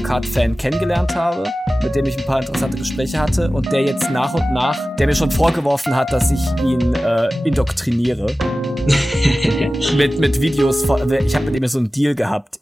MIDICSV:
0, 0, Header, 1, 5, 480
1, 0, Start_track
1, 0, Key_signature, -5, "minor"
1, 0, Tempo, 731707
1, 235, Time_signature, 4, 2, 24, 8
1, 7598, End_track
2, 0, Start_track
2, 0, Title_t, "Tine electric piano"
2, 0, Program_c, 0, 4
2, 0, Note_on_c, 0, 56, 54
2, 0, Note_on_c, 0, 58, 49
2, 1, Note_on_c, 0, 65, 57
2, 339, Note_off_c, 0, 56, 0
2, 343, Note_off_c, 0, 58, 0
2, 343, Note_off_c, 0, 65, 0
2, 476, Note_on_c, 0, 75, 84
2, 714, Note_on_c, 0, 77, 96
2, 723, Note_off_c, 0, 75, 0
2, 960, Note_on_c, 0, 78, 94
2, 962, Note_off_c, 0, 77, 0
2, 1114, Note_on_c, 0, 75, 87
2, 1116, Note_off_c, 0, 78, 0
2, 1200, Note_off_c, 0, 75, 0
2, 1206, Note_on_c, 0, 73, 80
2, 1654, Note_off_c, 0, 73, 0
2, 1675, Note_on_c, 0, 55, 60
2, 1680, Note_on_c, 0, 59, 56
2, 1686, Note_on_c, 0, 61, 67
2, 2131, Note_off_c, 0, 55, 0
2, 2133, Note_off_c, 0, 59, 0
2, 2137, Note_off_c, 0, 61, 0
2, 2153, Note_on_c, 0, 54, 59
2, 2159, Note_on_c, 0, 57, 50
2, 2163, Note_on_c, 0, 60, 61
2, 2404, Note_on_c, 0, 75, 93
2, 2623, Note_off_c, 0, 75, 0
2, 2647, Note_on_c, 0, 77, 99
2, 2888, Note_off_c, 0, 77, 0
2, 2892, Note_on_c, 0, 78, 93
2, 3042, Note_off_c, 0, 78, 0
2, 3046, Note_on_c, 0, 77, 102
2, 3118, Note_off_c, 0, 77, 0
2, 3133, Note_on_c, 0, 75, 78
2, 3358, Note_off_c, 0, 54, 0
2, 3362, Note_off_c, 0, 57, 0
2, 3362, Note_off_c, 0, 60, 0
2, 3366, Note_on_c, 0, 54, 46
2, 3370, Note_on_c, 0, 57, 47
2, 3370, Note_on_c, 0, 60, 58
2, 3577, Note_off_c, 0, 54, 0
2, 3578, Note_off_c, 0, 75, 0
2, 3579, Note_off_c, 0, 57, 0
2, 3579, Note_off_c, 0, 60, 0
2, 3845, Note_on_c, 0, 77, 102
2, 4080, Note_on_c, 0, 51, 58
2, 4087, Note_on_c, 0, 53, 58
2, 4089, Note_on_c, 0, 60, 71
2, 4243, Note_on_c, 0, 75, 79
2, 4246, Note_off_c, 0, 77, 0
2, 4324, Note_off_c, 0, 75, 0
2, 4324, Note_on_c, 0, 72, 86
2, 4423, Note_off_c, 0, 51, 0
2, 4427, Note_off_c, 0, 53, 0
2, 4428, Note_off_c, 0, 60, 0
2, 4543, Note_off_c, 0, 72, 0
2, 4560, Note_on_c, 0, 73, 78
2, 4796, Note_on_c, 0, 51, 47
2, 4798, Note_on_c, 0, 53, 43
2, 4800, Note_on_c, 0, 48, 54
2, 5011, Note_off_c, 0, 73, 0
2, 5012, Note_off_c, 0, 51, 0
2, 5013, Note_off_c, 0, 53, 0
2, 5014, Note_off_c, 0, 48, 0
2, 5509, Note_on_c, 0, 72, 98
2, 5518, Note_on_c, 0, 49, 62
2, 5521, Note_on_c, 0, 56, 57
2, 5523, Note_on_c, 0, 60, 67
2, 5528, Note_on_c, 0, 65, 77
2, 5862, Note_off_c, 0, 49, 0
2, 5863, Note_off_c, 0, 56, 0
2, 5864, Note_off_c, 0, 60, 0
2, 5975, Note_off_c, 0, 65, 0
2, 5986, Note_on_c, 0, 70, 88
2, 6006, Note_off_c, 0, 72, 0
2, 6006, Note_on_c, 0, 61, 69
2, 6215, Note_off_c, 0, 70, 0
2, 6222, Note_on_c, 0, 70, 76
2, 6224, Note_off_c, 0, 61, 0
2, 6235, Note_on_c, 0, 56, 54
2, 6235, Note_on_c, 0, 60, 55
2, 6239, Note_on_c, 0, 61, 61
2, 6242, Note_on_c, 0, 63, 61
2, 6463, Note_off_c, 0, 61, 0
2, 6465, Note_on_c, 0, 68, 84
2, 6476, Note_off_c, 0, 70, 0
2, 6480, Note_off_c, 0, 60, 0
2, 6488, Note_on_c, 0, 60, 62
2, 6929, Note_off_c, 0, 56, 0
2, 6932, Note_off_c, 0, 63, 0
2, 6935, Note_off_c, 0, 60, 0
2, 6935, Note_off_c, 0, 68, 0
2, 6943, Note_on_c, 0, 68, 84
2, 6964, Note_on_c, 0, 60, 63
2, 7434, Note_off_c, 0, 60, 0
2, 7440, Note_on_c, 0, 56, 52
2, 7441, Note_on_c, 0, 61, 51
2, 7442, Note_on_c, 0, 60, 48
2, 7446, Note_on_c, 0, 63, 56
2, 7598, Note_off_c, 0, 56, 0
2, 7598, Note_off_c, 0, 60, 0
2, 7598, Note_off_c, 0, 61, 0
2, 7598, Note_off_c, 0, 63, 0
2, 7598, Note_off_c, 0, 68, 0
2, 7598, End_track
3, 0, Start_track
3, 0, Title_t, "Upright bass"
3, 0, Program_c, 1, 32
3, 0, Note_on_c, 1, 30, 89
3, 407, Note_off_c, 1, 30, 0
3, 475, Note_on_c, 1, 32, 83
3, 607, Note_off_c, 1, 32, 0
3, 1097, Note_on_c, 1, 34, 89
3, 1382, Note_off_c, 1, 34, 0
3, 1437, Note_on_c, 1, 30, 80
3, 1677, Note_off_c, 1, 30, 0
3, 1677, Note_on_c, 1, 33, 101
3, 2015, Note_off_c, 1, 33, 0
3, 2074, Note_on_c, 1, 30, 83
3, 2145, Note_off_c, 1, 30, 0
3, 2151, Note_on_c, 1, 32, 114
3, 2359, Note_off_c, 1, 32, 0
3, 3353, Note_on_c, 1, 30, 84
3, 3560, Note_off_c, 1, 30, 0
3, 3991, Note_on_c, 1, 36, 85
3, 4064, Note_off_c, 1, 36, 0
3, 4077, Note_on_c, 1, 37, 121
3, 4282, Note_off_c, 1, 37, 0
3, 4320, Note_on_c, 1, 39, 85
3, 4451, Note_off_c, 1, 39, 0
3, 4938, Note_on_c, 1, 41, 88
3, 5222, Note_off_c, 1, 41, 0
3, 5280, Note_on_c, 1, 37, 87
3, 5518, Note_on_c, 1, 46, 106
3, 5527, Note_off_c, 1, 37, 0
3, 5722, Note_off_c, 1, 46, 0
3, 5760, Note_on_c, 1, 34, 92
3, 5964, Note_off_c, 1, 34, 0
3, 5996, Note_on_c, 1, 34, 106
3, 7324, Note_off_c, 1, 34, 0
3, 7351, Note_on_c, 1, 32, 88
3, 7556, Note_off_c, 1, 32, 0
3, 7598, End_track
4, 0, Start_track
4, 0, Title_t, "Muted upright bass strokes"
4, 3271, Note_on_c, 9, 29, 46
4, 3337, Note_off_c, 9, 29, 0
4, 7598, End_track
5, 0, Start_track
5, 0, Title_t, "Drums"
5, 151, Note_on_c, 9, 42, 69
5, 216, Note_off_c, 9, 42, 0
5, 233, Note_on_c, 9, 42, 101
5, 234, Note_on_c, 9, 36, 107
5, 298, Note_off_c, 9, 42, 0
5, 300, Note_off_c, 9, 36, 0
5, 473, Note_on_c, 9, 42, 67
5, 538, Note_off_c, 9, 42, 0
5, 626, Note_on_c, 9, 42, 53
5, 631, Note_on_c, 9, 36, 93
5, 691, Note_off_c, 9, 42, 0
5, 697, Note_off_c, 9, 36, 0
5, 714, Note_on_c, 9, 42, 97
5, 718, Note_on_c, 9, 38, 106
5, 779, Note_off_c, 9, 42, 0
5, 783, Note_off_c, 9, 38, 0
5, 866, Note_on_c, 9, 42, 36
5, 932, Note_off_c, 9, 42, 0
5, 952, Note_on_c, 9, 42, 86
5, 1017, Note_off_c, 9, 42, 0
5, 1097, Note_on_c, 9, 36, 93
5, 1107, Note_on_c, 9, 42, 57
5, 1162, Note_off_c, 9, 36, 0
5, 1173, Note_off_c, 9, 42, 0
5, 1188, Note_on_c, 9, 42, 86
5, 1254, Note_off_c, 9, 42, 0
5, 1347, Note_on_c, 9, 42, 35
5, 1412, Note_off_c, 9, 42, 0
5, 1431, Note_on_c, 9, 42, 66
5, 1497, Note_off_c, 9, 42, 0
5, 1586, Note_on_c, 9, 42, 59
5, 1652, Note_off_c, 9, 42, 0
5, 1667, Note_on_c, 9, 42, 85
5, 1670, Note_on_c, 9, 38, 125
5, 1733, Note_off_c, 9, 42, 0
5, 1736, Note_off_c, 9, 38, 0
5, 1816, Note_on_c, 9, 42, 38
5, 1882, Note_off_c, 9, 42, 0
5, 1905, Note_on_c, 9, 42, 57
5, 1971, Note_off_c, 9, 42, 0
5, 2064, Note_on_c, 9, 42, 69
5, 2130, Note_off_c, 9, 42, 0
5, 2148, Note_on_c, 9, 42, 94
5, 2151, Note_on_c, 9, 36, 108
5, 2213, Note_off_c, 9, 42, 0
5, 2216, Note_off_c, 9, 36, 0
5, 2387, Note_on_c, 9, 42, 65
5, 2452, Note_off_c, 9, 42, 0
5, 2538, Note_on_c, 9, 42, 60
5, 2604, Note_off_c, 9, 42, 0
5, 2630, Note_on_c, 9, 42, 98
5, 2634, Note_on_c, 9, 38, 114
5, 2695, Note_off_c, 9, 42, 0
5, 2699, Note_off_c, 9, 38, 0
5, 2779, Note_on_c, 9, 42, 37
5, 2844, Note_off_c, 9, 42, 0
5, 2868, Note_on_c, 9, 42, 85
5, 2869, Note_on_c, 9, 36, 88
5, 2934, Note_off_c, 9, 42, 0
5, 2935, Note_off_c, 9, 36, 0
5, 3019, Note_on_c, 9, 42, 56
5, 3085, Note_off_c, 9, 42, 0
5, 3104, Note_on_c, 9, 42, 94
5, 3169, Note_off_c, 9, 42, 0
5, 3266, Note_on_c, 9, 42, 38
5, 3269, Note_on_c, 9, 36, 99
5, 3332, Note_off_c, 9, 42, 0
5, 3335, Note_off_c, 9, 36, 0
5, 3354, Note_on_c, 9, 42, 64
5, 3420, Note_off_c, 9, 42, 0
5, 3505, Note_on_c, 9, 36, 84
5, 3507, Note_on_c, 9, 42, 56
5, 3571, Note_off_c, 9, 36, 0
5, 3572, Note_off_c, 9, 42, 0
5, 3593, Note_on_c, 9, 42, 90
5, 3596, Note_on_c, 9, 38, 122
5, 3659, Note_off_c, 9, 42, 0
5, 3662, Note_off_c, 9, 38, 0
5, 3741, Note_on_c, 9, 42, 35
5, 3807, Note_off_c, 9, 42, 0
5, 3830, Note_on_c, 9, 42, 61
5, 3896, Note_off_c, 9, 42, 0
5, 3987, Note_on_c, 9, 42, 61
5, 4053, Note_off_c, 9, 42, 0
5, 4072, Note_on_c, 9, 42, 98
5, 4074, Note_on_c, 9, 36, 121
5, 4138, Note_off_c, 9, 42, 0
5, 4140, Note_off_c, 9, 36, 0
5, 4223, Note_on_c, 9, 42, 32
5, 4288, Note_off_c, 9, 42, 0
5, 4313, Note_on_c, 9, 42, 70
5, 4378, Note_off_c, 9, 42, 0
5, 4463, Note_on_c, 9, 42, 57
5, 4473, Note_on_c, 9, 36, 88
5, 4529, Note_off_c, 9, 42, 0
5, 4538, Note_off_c, 9, 36, 0
5, 4558, Note_on_c, 9, 42, 96
5, 4562, Note_on_c, 9, 38, 114
5, 4624, Note_off_c, 9, 42, 0
5, 4628, Note_off_c, 9, 38, 0
5, 4708, Note_on_c, 9, 42, 32
5, 4774, Note_off_c, 9, 42, 0
5, 4795, Note_on_c, 9, 42, 87
5, 4860, Note_off_c, 9, 42, 0
5, 4939, Note_on_c, 9, 36, 98
5, 4947, Note_on_c, 9, 42, 57
5, 5004, Note_off_c, 9, 36, 0
5, 5013, Note_off_c, 9, 42, 0
5, 5032, Note_on_c, 9, 42, 98
5, 5097, Note_off_c, 9, 42, 0
5, 5192, Note_on_c, 9, 42, 37
5, 5258, Note_off_c, 9, 42, 0
5, 5279, Note_on_c, 9, 42, 66
5, 5345, Note_off_c, 9, 42, 0
5, 5432, Note_on_c, 9, 42, 57
5, 5498, Note_off_c, 9, 42, 0
5, 5515, Note_on_c, 9, 42, 91
5, 5518, Note_on_c, 9, 38, 127
5, 5581, Note_off_c, 9, 42, 0
5, 5584, Note_off_c, 9, 38, 0
5, 5667, Note_on_c, 9, 42, 36
5, 5732, Note_off_c, 9, 42, 0
5, 5753, Note_on_c, 9, 42, 54
5, 5818, Note_off_c, 9, 42, 0
5, 5911, Note_on_c, 9, 42, 69
5, 5977, Note_off_c, 9, 42, 0
5, 5996, Note_on_c, 9, 36, 109
5, 5996, Note_on_c, 9, 42, 97
5, 6062, Note_off_c, 9, 36, 0
5, 6062, Note_off_c, 9, 42, 0
5, 6236, Note_on_c, 9, 42, 61
5, 6302, Note_off_c, 9, 42, 0
5, 6391, Note_on_c, 9, 42, 50
5, 6456, Note_off_c, 9, 42, 0
5, 6481, Note_on_c, 9, 42, 92
5, 6485, Note_on_c, 9, 38, 100
5, 6547, Note_off_c, 9, 42, 0
5, 6551, Note_off_c, 9, 38, 0
5, 6634, Note_on_c, 9, 42, 32
5, 6700, Note_off_c, 9, 42, 0
5, 6715, Note_on_c, 9, 36, 90
5, 6720, Note_on_c, 9, 42, 76
5, 6780, Note_off_c, 9, 36, 0
5, 6785, Note_off_c, 9, 42, 0
5, 6869, Note_on_c, 9, 42, 57
5, 6935, Note_off_c, 9, 42, 0
5, 6950, Note_on_c, 9, 42, 84
5, 7015, Note_off_c, 9, 42, 0
5, 7112, Note_on_c, 9, 36, 92
5, 7112, Note_on_c, 9, 42, 37
5, 7177, Note_off_c, 9, 42, 0
5, 7178, Note_off_c, 9, 36, 0
5, 7198, Note_on_c, 9, 42, 64
5, 7264, Note_off_c, 9, 42, 0
5, 7347, Note_on_c, 9, 36, 87
5, 7352, Note_on_c, 9, 42, 50
5, 7413, Note_off_c, 9, 36, 0
5, 7417, Note_off_c, 9, 42, 0
5, 7440, Note_on_c, 9, 42, 93
5, 7443, Note_on_c, 9, 38, 118
5, 7506, Note_off_c, 9, 42, 0
5, 7509, Note_off_c, 9, 38, 0
5, 7598, End_track
0, 0, End_of_file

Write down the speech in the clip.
Card Fan kennengelernt habe, mit dem ich ein paar interessante Gespräche hatte und der jetzt nach und nach, der mir schon vorgeworfen hat, dass ich ihn äh, indoktriniere. mit, mit Videos, ich habe mit ihm so einen Deal gehabt.